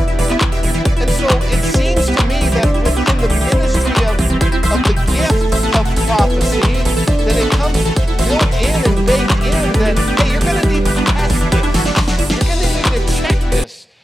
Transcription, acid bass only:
0.08 E4
0.19 E3
0.30 B3
0.41 E3
0.52 B2
0.63 E3
0.74 E3
0.85 E3
0.96 E4
1.08 E3
1.19 B3
1.30 E3
1.41 B2
1.52 E3
1.63 E3
1.74 E3
1.85 E4
1.96 E3
2.08 B3
2.19 E3
2.30 B2
2.41 E3
2.52 E3
2.63 E3
2.74 E4
2.85 E3
2.96 B3
3.08 E3
3.19 B2
3.30 E3
3.41 E3
3.52 E3
3.63 E4
3.74 E3
3.85 B3
3.96 E3
4.08 B2
4.19 E3
4.30 E3
4.41 E3
4.52 E4
4.63 E3
4.74 B3
4.85 E3
4.96 B2
5.08 E3
5.19 E3
5.30 E3
5.41 E4
5.52 E3
5.63 B3
5.74 E3
5.85 B2
5.96 E3
6.08 E3
6.19 E3
6.30 E4
6.41 E3
6.52 B3
6.63 E3
6.74 B2
6.85 E3
6.96 E3
7.08 E3
7.19 E4
7.30 E3
7.41 B3
7.52 E3
7.63 B2
7.74 E3
7.85 E3
7.96 E3
8.08 E4
8.19 E3
8.30 B3
8.41 E3
8.52 B2
8.63 E3
8.74 E3
8.85 E3
8.96 E4
9.08 E3
9.19 B3
9.30 E3
9.41 B2
9.52 E3
9.63 E3
9.74 E3
9.85 E4
9.96 E3
10.08 B3
10.19 E3
10.30 B2
10.41 E3
10.52 E3
10.63 E3
10.74 E4
10.85 E3
10.96 B3
11.08 E3
11.19 B2
11.30 E3
11.41 E3
11.52 E3
11.63 E4
11.74 E3
11.85 A3
11.96 E3
12.08 F#3
12.19 E4
12.30 E3

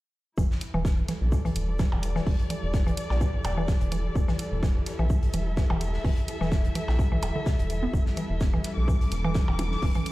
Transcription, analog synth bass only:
0.38 E1
0.74 E1
1.21 B1
1.56 E1
1.92 E1
2.27 E1
2.63 E1
3.10 B1
3.45 E1
3.81 E1
4.15 E1
4.52 E1
4.99 B1
5.34 E1
5.70 E1
6.04 E1
6.41 E1
6.88 B1
7.23 E1
7.59 E1
7.93 E1
8.30 E1
8.77 B1
9.12 E1
9.48 E1
9.82 E1

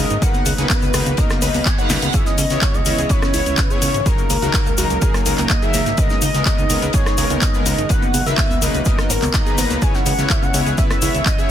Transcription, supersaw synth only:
0.22 C#3 A#3 D#4 B4
0.58 C#3 A#3 D#4 B4
0.94 C#3 A#3 D#4 B4
1.18 C#3 A#3 D#4 A#4
1.42 C#3 A#3 D#4 B4
1.78 C#3 A#3 D#4 B4
2.14 C#3 B3 E4 C#5
2.50 C#3 B3 E4 C#5
2.86 C#3 B3 E4 C#5
3.10 C#3 B3 E4 B4
3.34 C#3 B3 E4 C#5
3.70 C#3 B3 E4 C#5
4.06 C#3 F#3 D#4 A#4
4.42 C#3 F#3 D#4 A#4
4.78 C#3 F#3 D#4 A#4
5.02 C#3 F#3 D#4 G#4
5.26 C#3 F#3 D#4 A#4
5.62 C#3 F#3 D#4 A#4
5.98 C#3 G#3 B3 A#4
6.34 C#3 G#3 B3 A#4
6.70 C#3 G#3 B3 A#4
6.94 C#3 G#3 B3 G#4
7.18 C#3 G#3 B3 A#4
7.54 C#3 G#3 B3 A#4
7.90 C#3 A#3 D#4 B4
8.26 C#3 A#3 D#4 B4
8.62 C#3 A#3 D#4 B4
8.86 C#3 A#3 D#4 A#4
9.34 C#3 A#3 D#4 D#5
9.46 C#3 A#3 D#4 B4
9.58 A#3 D#4 B4
9.82 C#3 B3 E4 C#5
10.18 C#3 B3 E4 C#5
10.54 C#3 B3 E4 C#5
10.78 C#3 B3 E4 B4
11.02 C#3 B3 E4 C#5
11.38 C#3 B3 E4 C#5

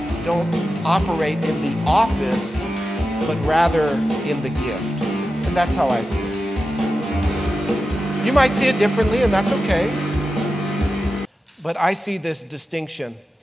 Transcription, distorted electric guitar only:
0.09 A2 E3 A3
0.33 A2 E3
0.54 G2 D3 G3
0.77 A2 E3
0.98 C3 G3 C4
1.22 A2 E3
1.43 D3 A3 D4
1.66 A2 E3
1.88 C3 G3 C4
2.09 G2 D3 G3
2.33 muted distorted electric guitar stroke
2.54 G3 D4 G4
2.98 A3 E4 A4
3.21 A2 E3
3.44 E3 B3 E4
3.66 D3 A3 D4
3.90 D3 A3
4.11 C3 G3 C4
4.33 D3 A3
4.55 F3 C4 F4
4.78 D3 A3
5.01 G3 D4 G4
5.23 D3 A3
5.46 F3 C4 F4
5.67 C3 G3 C4
5.89 muted distorted electric guitar stroke
6.10 G3 D4 G4
6.56 D3 A3 D4
7.01 G3 D4 G4
7.22 G2 D3 G3
7.90 G2 D3 G3
9.02 G2 D3 G3
9.68 G2 D3 G3
10.79 G2 D3 G3

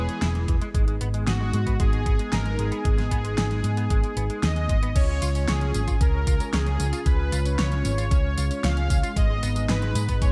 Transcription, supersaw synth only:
Already playing: G#4
1.28 F#4
1.80 G#4
2.32 A#4
2.59 G#4
4.44 D#5
4.96 C#5
5.49 G#4
6.01 A#4
6.54 G#4
7.07 B4
7.59 C#5
8.64 F5
9.17 D#5
9.69 B4
10.22 C#5

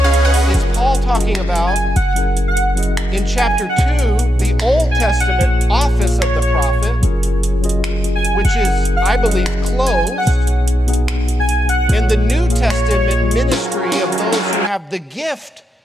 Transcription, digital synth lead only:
Already playing: C#5
1.67 G#5
1.96 F#5
2.48 F#5
3.38 G#5
3.49 G#5
3.69 F#5
4.91 G#5
5.21 F#5
6.22 C#5
6.42 C#5
8.15 G#5
8.45 F#5
8.96 F#5
9.87 G#5
9.98 G#5
10.18 F#5
11.40 G#5
11.69 F#5
12.70 C#5
12.91 C#5
14.64 G#5

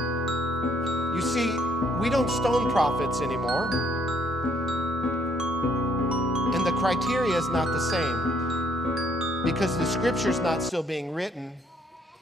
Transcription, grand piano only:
Already playing: E2 B2 B3 E4 G#4 B4
0.63 B3 E4 G#4 C#5
1.22 B3 E4 G#4 B4
1.82 B1 F#2 B3 D#4 F#4 B4
2.17 B3 D#4 F#4 B4
2.65 B3 D#4 F#4 B4
3.72 E2 B2 B3 E4 G#4 B4
4.44 B3 E4 G#4 C#5
5.03 B3 E4 G#4 C#5
5.63 B1 F#2 B3 C#4 F#4 B4
5.99 B3 C#4 F#4 G#4
6.46 B3 C#4 F#4 G#4
7.53 E2 B2 B3 E4 G#4 B4
8.25 B3 E4 G#4 B4
8.85 B3 E4 G#4 C#5
9.44 B1 F#2 B3 D#4 F#4 B4
9.80 B3 D#4 F#4 A4
10.27 B3 D#4 F#4 C#5

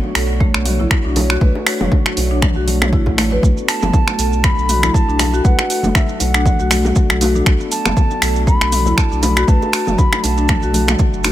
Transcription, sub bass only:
0.15 B1
0.55 B1
1.05 B1
1.41 B1
1.81 F#1
2.17 B1
2.56 B1
3.07 A1
3.43 B1
3.82 F#1
4.19 B1
4.58 B1
5.08 B1
5.45 B1
5.84 F#1
6.20 B1
6.60 B1
7.10 B1
7.46 B1
7.86 F#1
8.22 B1
8.61 B1
9.12 B1
9.48 B1
9.87 F#1
10.24 B1
10.63 B1
11.13 F#1

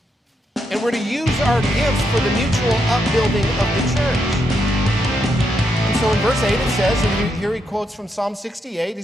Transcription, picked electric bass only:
1.27 E1
1.46 E1
1.63 G1
2.00 A1
2.17 C2
2.34 E1
2.53 B1
2.72 A1
3.06 D2
3.25 E1
3.44 E1
3.61 A1
3.78 E1
3.97 E1
4.15 E1
4.33 E1
4.51 G1
4.87 A1
5.05 C2
5.23 E1
5.41 B1
5.59 A1
5.95 D2
6.13 C2
6.50 E1
6.66 B1
6.86 G1
7.04 E1

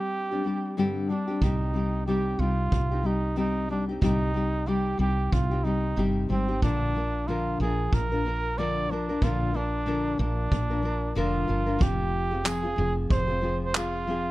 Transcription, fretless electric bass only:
1.42 C2
2.39 C2
2.72 C2
4.02 C2
4.99 C2
5.33 C2
5.97 G1
6.30 G#1
6.62 A#1
7.60 A#1
7.92 A#1
9.22 A#1
10.19 A#1
10.52 A#1
11.16 F1
11.49 G1
11.81 F1
12.78 F1
13.10 F1

